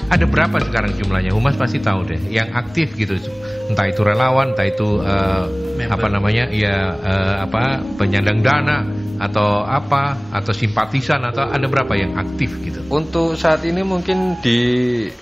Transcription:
0.00 0.16 G#1 medium
0.00 1.43 C3 medium
0.00 0.11 G#3 medium
0.00 0.13 A#3 medium
0.00 1.43 A#3 medium
0.00 0.14 C4 medium
0.00 1.43 C4 medium
0.00 0.15 D#4 medium
0.00 0.57 G#4 medium
0.00 1.43 A#4 medium
0.00 closed hi-hat soft
0.15 0.58 G#2 loud
0.15 1.47 G#3 medium
0.15 1.47 A#3 medium
0.15 1.48 C4 medium
0.15 kick loud
0.15 closed hi-hat medium
0.20 1.49 F4 medium
0.45 closed hi-hat soft
0.60 1.02 G#1 loud
0.60 cross-stick medium
0.60 closed hi-hat medium
0.88 cross-stick soft
0.88 closed hi-hat soft
1.04 1.45 G1 medium
1.04 closed hi-hat medium
1.31 closed hi-hat medium
1.44 4.89 G#2 medium
1.44 4.90 G3 medium
1.48 4.92 A#3 medium
1.48 4.93 C4 soft
1.53 4.94 D#4 medium
3.22 4.97 C5 loud
4.91 8.37 C#2 medium
4.91 8.38 F3 medium
4.95 7.08 G#3 medium
4.95 7.10 C4 medium
4.95 6.26 A#4 loud
4.99 7.11 D#4 medium
6.27 7.96 G#4 medium
7.41 7.56 G3 medium
7.41 7.56 C4 medium
7.58 7.83 A#3 medium
7.58 7.83 D#4 medium
7.85 7.99 G#3 soft
7.85 7.99 C#4 medium
8.01 8.27 C4 medium
8.01 8.26 F4 medium
8.29 8.47 D#4 soft
8.29 8.69 G#4 soft
8.39 11.85 G#2 medium
8.39 11.86 G3 medium
8.44 11.87 A#3 medium
8.44 11.01 C4 medium
8.48 11.02 D#4 medium
11.33 11.47 F4 medium
11.33 11.47 A#4 medium
11.49 11.75 D#4 medium
11.49 11.74 G#4 medium
11.75 11.92 C4 medium
11.75 12.16 G4 medium
11.87 14.44 C#2 medium
11.87 14.44 F3 medium
11.91 14.44 G#3 medium
11.91 14.44 C4 medium
11.95 14.44 D#4 medium
14.09 14.44 G#5 medium

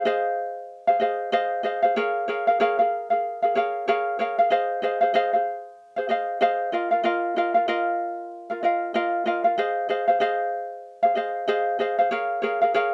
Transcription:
0.05 0.89 G#4 medium
0.05 0.87 C5 medium
0.05 0.88 D#5 medium
0.05 0.87 F5 loud
0.87 1.00 G#4 soft
0.87 0.99 C5 medium
0.87 1.00 F5 medium
1.00 1.32 G#4 medium
1.00 1.32 C5 medium
1.00 1.31 D#5 medium
1.00 1.32 F5 medium
1.32 1.63 G#4 medium
1.32 1.63 C5 medium
1.32 1.62 D#5 medium
1.32 1.64 F5 medium
1.63 1.83 G#4 medium
1.63 1.83 C5 medium
1.63 1.83 D#5 medium
1.63 1.81 F5 medium
1.82 1.95 G#4 soft
1.82 1.97 C5 medium
1.82 1.96 F5 medium
1.96 2.27 G#4 medium
1.96 2.28 A#4 medium
1.96 2.27 C#5 medium
1.96 2.29 F5 medium
2.28 2.48 G#4 medium
2.28 2.47 A#4 medium
2.28 2.47 C#5 medium
2.28 2.46 F5 medium
2.47 2.59 G#4 soft
2.47 2.60 A#4 medium
2.47 2.60 F5 medium
2.60 2.79 G#4 medium
2.60 2.78 A#4 medium
2.60 2.79 C#5 loud
2.60 2.78 F5 medium
2.79 3.11 G#4 soft
2.79 3.10 A#4 medium
2.79 3.09 F5 medium
3.10 3.43 G#4 soft
3.10 3.42 A#4 soft
3.10 3.41 F5 medium
3.42 3.55 G#4 soft
3.42 3.56 A#4 medium
3.42 3.55 F5 medium
3.55 3.87 G#4 medium
3.55 3.87 A#4 medium
3.55 3.86 C#5 medium
3.55 3.88 F5 medium
3.88 4.18 G#4 medium
3.88 4.19 A#4 medium
3.88 4.18 C#5 medium
3.88 4.20 F5 medium
4.19 4.38 G#4 medium
4.19 4.39 A#4 medium
4.19 4.38 C#5 medium
4.19 4.37 F5 medium
4.39 4.50 G#4 medium
4.39 4.51 A#4 medium
4.39 4.51 F5 medium
4.50 4.82 G#4 medium
4.50 4.82 C5 medium
4.50 4.81 D#5 medium
4.50 4.83 F5 medium
4.82 5.02 G#4 medium
4.82 5.01 C5 medium
4.82 5.01 D#5 medium
4.82 5.00 F5 medium
5.01 5.14 G#4 soft
5.01 5.14 C5 medium
5.01 5.14 F5 medium
5.14 5.34 G#4 loud
5.14 5.34 C5 medium
5.14 5.33 D#5 medium
5.14 5.32 F5 loud
5.33 5.97 G#4 soft
5.33 5.97 C5 soft
5.33 5.96 F5 medium
5.96 6.08 G#4 soft
5.96 6.09 C5 medium
5.96 6.08 F5 medium
6.09 6.40 G#4 medium
6.09 6.41 C5 medium
6.09 6.40 D#5 medium
6.09 6.41 F5 medium
6.41 6.72 G#4 medium
6.41 6.73 C5 medium
6.41 6.71 D#5 medium
6.41 6.73 F5 medium
6.72 6.92 F4 medium
6.72 6.91 A#4 medium
6.72 6.92 D#5 medium
6.72 6.90 F5 medium
6.91 7.03 F4 soft
6.91 7.04 A#4 medium
6.91 7.04 F5 medium
7.04 7.35 F4 medium
7.04 7.36 A#4 medium
7.04 7.35 D#5 medium
7.04 7.36 F5 medium
7.36 7.55 F4 medium
7.36 7.55 A#4 medium
7.36 7.55 D#5 medium
7.36 7.53 F5 medium
7.54 7.67 F4 soft
7.54 7.67 A#4 soft
7.54 7.67 F5 medium
7.68 8.51 F4 medium
7.68 8.50 A#4 medium
7.68 8.49 D#5 medium
7.68 8.50 F5 loud
8.50 8.62 F4 soft
8.50 8.63 A#4 soft
8.50 8.63 F5 medium
8.63 8.94 F4 medium
8.63 8.94 A#4 medium
8.63 8.93 D#5 medium
8.63 8.94 F5 medium
8.94 9.25 F4 medium
8.94 9.26 A#4 medium
8.94 9.24 D#5 medium
8.94 9.26 F5 medium
9.26 9.45 F4 medium
9.26 9.44 A#4 medium
9.26 9.45 D#5 medium
9.26 9.43 F5 medium
9.44 9.58 F4 soft
9.44 9.58 A#4 soft
9.44 9.57 F5 medium
9.58 9.88 G#4 medium
9.58 9.89 C5 medium
9.58 9.88 D#5 medium
9.58 9.89 F5 medium
9.89 10.08 G#4 medium
9.89 10.08 C5 medium
9.89 10.08 D#5 medium
9.89 10.06 F5 medium
10.08 10.20 G#4 soft
10.08 10.20 C5 medium
10.08 10.20 F5 medium
10.20 11.05 G#4 medium
10.20 11.03 C5 medium
10.20 11.03 D#5 medium
10.20 11.02 F5 medium
11.03 11.15 G#4 soft
11.03 11.15 C5 medium
11.03 11.16 F5 medium
11.15 11.47 G#4 medium
11.15 11.47 C5 medium
11.15 11.46 D#5 medium
11.15 11.48 F5 medium
11.48 11.79 G#4 medium
11.48 11.79 C5 medium
11.48 11.78 D#5 medium
11.48 11.80 F5 loud
11.79 11.99 G#4 medium
11.79 11.98 C5 medium
11.79 11.98 D#5 medium
11.79 11.97 F5 medium
11.99 12.10 G#4 medium
11.99 12.12 C5 medium
11.99 12.11 F5 medium
12.11 12.42 G#4 medium
12.11 12.42 A#4 medium
12.11 12.41 C#5 medium
12.11 12.43 F5 medium
12.42 12.62 G#4 medium
12.42 12.61 A#4 medium
12.42 12.61 C#5 medium
12.42 12.60 F5 medium
12.62 12.73 G#4 medium
12.62 12.74 A#4 medium
12.62 12.74 F5 medium
12.74 12.94 G#4 medium
12.74 12.94 A#4 medium
12.74 12.94 C#5 medium
12.74 12.94 F5 loud

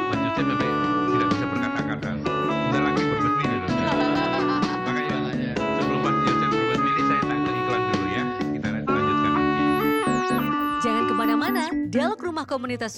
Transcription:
0.00 0.57 D3 medium
0.00 0.57 G#3 medium
0.00 0.57 C#4 medium
0.00 0.15 F#4 medium
0.00 0.58 B4 medium
0.13 0.23 D2 medium
0.13 0.25 C#4 medium
0.13 0.40 E4 medium
0.13 kick medium
0.13 closed hi-hat medium
0.37 0.56 C#2 medium
0.37 0.49 C#4 medium
0.37 1.08 D4 medium
0.37 kick medium
0.37 closed hi-hat medium
0.60 0.84 D2 medium
0.60 2.22 D3 medium
0.60 2.23 A3 medium
0.60 0.84 D4 medium
0.60 2.23 F#4 medium
0.60 2.23 B4 medium
0.60 kick loud
0.60 closed hi-hat medium
0.84 1.60 B1 medium
0.84 kick medium
0.84 closed hi-hat medium
1.08 1.34 D4 medium
1.08 1.20 F#4 medium
1.08 closed hi-hat medium
1.31 2.03 C#4 medium
1.31 1.44 D4 medium
1.31 snare loud
1.31 closed hi-hat medium
1.55 1.67 B3 medium
1.55 closed hi-hat medium
1.79 1.98 D2 medium
1.79 1.91 D4 medium
1.79 kick medium
1.79 closed hi-hat medium
2.02 2.21 D2 medium
2.02 2.14 A3 medium
2.02 kick medium
2.02 closed hi-hat medium
2.25 2.45 D2 medium
2.25 3.88 D3 medium
2.25 3.88 A3 medium
2.25 3.88 C#4 medium
2.25 2.50 D4 medium
2.25 2.50 F#4 medium
2.25 3.89 B4 medium
2.25 kick loud
2.25 closed hi-hat medium
2.49 3.25 D2 medium
2.49 2.73 E4 medium
2.49 closed hi-hat medium
2.72 2.85 D4 medium
2.72 2.98 F#4 medium
2.72 closed hi-hat medium
2.96 3.09 D4 medium
2.96 3.20 A4 medium
2.96 snare loud
2.96 closed hi-hat medium
3.19 3.32 D4 medium
3.19 3.42 G#4 medium
3.19 closed hi-hat medium
3.43 3.54 D2 medium
3.43 3.56 B3 medium
3.43 3.60 F#4 medium
3.43 kick medium
3.43 closed hi-hat medium
3.60 3.71 F#4 medium
3.68 3.87 D2 medium
3.68 3.80 B3 medium
3.68 4.15 E4 medium
3.68 kick medium
3.68 snare soft
3.68 closed hi-hat medium
3.91 4.15 D2 medium
3.91 5.53 D3 medium
3.91 5.54 A3 medium
3.91 4.16 D4 medium
3.91 5.54 F#4 medium
3.91 5.54 B4 medium
3.91 kick loud
3.91 closed hi-hat medium
4.15 4.91 B1 medium
4.15 4.41 E4 medium
4.15 kick medium
4.15 closed hi-hat medium
4.38 4.65 D4 medium
4.38 4.50 F#4 medium
4.38 closed hi-hat medium
4.62 4.74 D4 medium
4.62 5.34 F#4 medium
4.62 snare loud
4.62 closed hi-hat medium
4.86 4.99 B3 medium
4.86 closed hi-hat medium
5.09 5.28 D2 medium
5.09 5.22 D4 medium
5.09 kick medium
5.09 closed hi-hat medium
5.33 5.52 D2 medium
5.33 5.45 B3 medium
5.33 kick medium
5.33 closed hi-hat medium
5.56 5.76 D2 medium
5.56 7.18 D3 medium
5.56 7.19 G#3 medium
5.56 7.18 C#4 medium
5.56 5.83 E4 medium
5.56 5.81 G#4 medium
5.56 7.19 B4 medium
5.56 kick loud
5.56 closed hi-hat medium
5.56 shaker medium
5.80 6.56 D2 medium
5.80 6.07 F#4 medium
5.80 snare soft
5.80 closed hi-hat medium
6.03 6.16 E4 medium
6.03 6.54 G#4 medium
6.03 closed hi-hat medium
6.27 6.39 E4 medium
6.27 snare loud
6.27 closed hi-hat medium
6.27 shaker soft
6.51 6.63 E4 medium
6.51 6.75 A4 medium
6.51 snare soft
6.51 closed hi-hat medium
6.74 6.84 D2 medium
6.74 6.87 C#4 medium
6.74 6.98 G#4 medium
6.74 kick medium
6.74 closed hi-hat medium
6.74 shaker soft
6.98 7.17 C#2 medium
6.98 7.11 C#4 medium
6.98 7.21 G#4 medium
6.98 kick medium
6.98 snare soft
6.98 closed hi-hat medium
7.22 7.46 D2 medium
7.22 7.47 D4 medium
7.22 8.60 F#4 medium
7.22 kick loud
7.22 closed hi-hat medium
7.46 8.22 B1 medium
7.46 kick medium
7.46 closed hi-hat medium
7.70 7.82 F#4 medium
7.70 closed hi-hat medium
7.93 8.06 D4 medium
7.93 snare loud
7.93 closed hi-hat medium
8.16 8.29 B3 medium
8.16 closed hi-hat medium
8.39 8.59 D2 medium
8.39 8.52 D4 medium
8.39 kick loud
8.39 closed hi-hat medium
8.63 8.83 D2 medium
8.63 8.76 A3 medium
8.63 kick medium
8.63 closed hi-hat medium
8.87 9.07 D2 medium
8.87 9.37 D4 medium
8.87 9.12 F#4 medium
9.12 9.87 D2 medium
9.36 9.48 D4 medium
9.36 9.82 F#4 medium
9.59 9.71 D4 medium
9.80 9.96 D4 medium
9.80 10.04 A4 medium
10.03 10.16 D2 medium
10.03 10.19 B3 medium
10.03 10.40 F#4 medium
10.30 10.49 D2 medium
10.30 10.42 B3 medium
10.38 10.49 D4 medium
10.50 11.66 D4 medium
10.50 10.77 D4 medium
11.00 11.13 F#4 medium
11.24 11.36 D4 medium
11.48 11.60 B3 medium
11.71 11.83 D4 medium
11.95 12.07 B3 medium

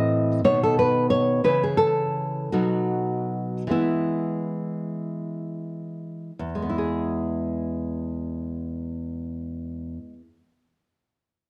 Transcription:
0.00 0.41 A2 medium
0.00 0.40 E3 medium
0.00 0.41 C4 medium
0.00 0.41 D#5 loud
0.44 1.42 B2 medium
0.44 1.41 D#3 medium
0.44 1.41 B3 medium
0.44 0.61 C#5 loud
0.63 0.78 A4 medium
0.79 1.10 B4 loud
1.10 1.43 C#5 medium
1.44 2.49 C#3 medium
1.44 2.48 E3 medium
1.44 2.49 E4 medium
1.44 1.62 B4 medium
1.63 1.80 G#4 medium
1.77 2.48 A4 medium
2.52 3.69 B2 medium
2.52 3.67 F#3 medium
2.52 3.69 D#4 soft
2.52 3.68 F#4 medium
3.67 6.30 E3 medium
3.67 6.31 G#3 soft
3.67 6.32 B3 soft
3.71 5.87 E4 medium
6.39 9.97 E2 medium
6.55 10.13 G#3 soft
6.62 10.20 B3 soft
6.70 10.27 E4 soft
6.78 10.36 G#4 soft

